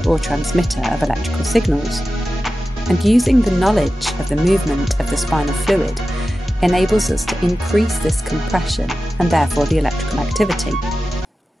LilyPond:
<<
  \new Staff \with { instrumentName = "Flute" } { \time 4/4 \key fis \major \tempo 4 = 149 r1 | r1 | r1 | r1 |
r1 | r1 | r4. cis'''16 r8. cis'''16 ais''16 r4 | }
  \new Staff \with { instrumentName = "Supersaw synth" } { \time 4/4 \key fis \major <ais dis' fis' cis'' fis''>8 <ais dis' fis' cis'' fis''>8 <ais dis' fis' cis'' eis''>8 <ais dis' fis' cis'' gis''>16 r16 <ais dis' fis' cis'' gis''>8 r16 <ais dis' fis' cis'' gis''>16 <ais dis' fis' cis'' eis''>8 <ais e' gis' dis'' fis''>16 <ais e' gis' dis'' gis''>16 | <ais e' gis' dis'' fis''>8 <ais e' gis' dis'' fis''>8 <ais e' gis' dis'' fis''>8 <ais e' gis' dis'' gis''>16 r16 <ais e' gis' dis'' gis''>8 r16 <ais e' gis' dis'' gis''>16 <ais e' gis' dis'' fis''>16 r16 <ais e' gis' dis'' gis''>8 | <ais eis' fis' cis'' eis''>8 <ais eis' fis' cis'' eis''>8 <ais eis' fis' cis'' dis''>8 <ais eis' fis' cis'' fis''>16 r16 <ais eis' fis' cis'' fis''>8 r16 <ais eis' fis' cis'' fis''>16 <ais eis' fis' cis'' dis''>8 <ais eis' fis' cis'' dis''>16 <ais eis' fis' cis'' fis''>16 | <ais eis' fis' cis'' eis''>8 <ais eis' fis' cis'' eis''>8 <ais eis' fis' cis'' dis''>8 <ais eis' fis' cis'' fis''>16 r16 <ais eis' fis' cis'' fis''>8 r16 <ais eis' fis' cis'' fis''>16 <ais eis' fis' cis'' dis''>8 <ais eis' fis' cis'' dis''>16 <ais eis' fis' cis'' fis''>16 |
<ais dis' fis' cis'' fis''>8 <ais dis' fis' cis'' fis''>8 <ais dis' fis' cis'' eis''>8 <ais dis' fis' cis'' gis''>16 r16 <ais dis' fis' cis'' gis''>8 r16 <ais dis' fis' cis'' gis''>16 <ais dis' fis' cis'' eis''>8 <ais e' gis' dis'' fis''>16 <ais e' gis' dis'' gis''>16 | <ais e' gis' dis'' fis''>8 <ais e' gis' dis'' fis''>8 <ais e' gis' dis'' fis''>8 <ais e' gis' dis'' gis''>16 r16 <ais e' gis' dis'' gis''>8 r16 <ais e' gis' dis'' gis''>16 <ais e' gis' dis'' fis''>16 r16 <ais e' gis' dis'' gis''>8 | <ais eis' fis' cis'' eis''>8 <ais eis' fis' cis'' eis''>8 <ais eis' fis' cis'' dis''>8 <ais eis' fis' cis'' fis''>16 r16 <ais eis' fis' cis'' fis''>8 r16 <ais eis' fis' cis'' fis''>16 <ais eis' fis' cis'' dis''>8 <ais eis' fis' cis'' dis''>16 <ais eis' fis' cis'' fis''>16 | }
  \new Staff \with { instrumentName = "Sub bass" } { \clef bass \time 4/4 \key fis \major dis,,8 dis,,8 dis,,8 dis,,8 dis,,8. dis,16 dis,8 e,,16 e,,16 | e,,8 e,,8 e,,8 e,,8 e,,8. e,,16 e,8 e,,8 | fis,,8 fis,,8 fis,,8 fis,,8 fis,,8. fis,,16 fis,,8 fis,,16 fis,,16 | fis,,8 fis,,8 fis,,8 fis,,8 fis,,8. fis,,16 fis,,8 fis,16 fis,,16 |
dis,,8 dis,,8 dis,,8 dis,,8 dis,,8. dis,16 dis,8 e,,16 e,,16 | e,,8 e,,8 e,,8 e,,8 e,,8. e,,16 e,8 e,,8 | fis,,8 fis,,8 fis,,8 fis,,8 fis,,8. fis,,16 fis,,8 fis,,16 fis,,16 | }
  \new DrumStaff \with { instrumentName = "Drums" } \drummode { \time 4/4 <hh bd>8 hh8 hh8 <hh bd>8 <hc hh>8 hh8 hh8 hh8 | <hh bd>8 hh8 hh8 hh8 <hc hh>8 hh8 hh8 <hh bd>8 | <hh bd>8 hh8 hh8 <hh bd>8 <hc hh>8 hh8 hh8 hh8 | <hh bd>8 hh8 hh8 hh8 <hc hh>8 hh8 hh8 <hh bd>8 |
<hh bd>8 hh8 hh8 <hh bd>8 <hc hh>8 hh8 hh8 hh8 | <hh bd>8 hh8 hh8 <hh bd>8 <hc hh>8 hh8 hh8 hh32 hh32 hh32 hh32 | <hh bd>8 hh8 hh8 <hh bd>8 <hc hh>8 hh8 hh8 hh8 | }
>>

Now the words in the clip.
or transmitter of electrical signals. And using the knowledge of the movement of the spinal fluid enables us to increase this compression and therefore the electrical activity.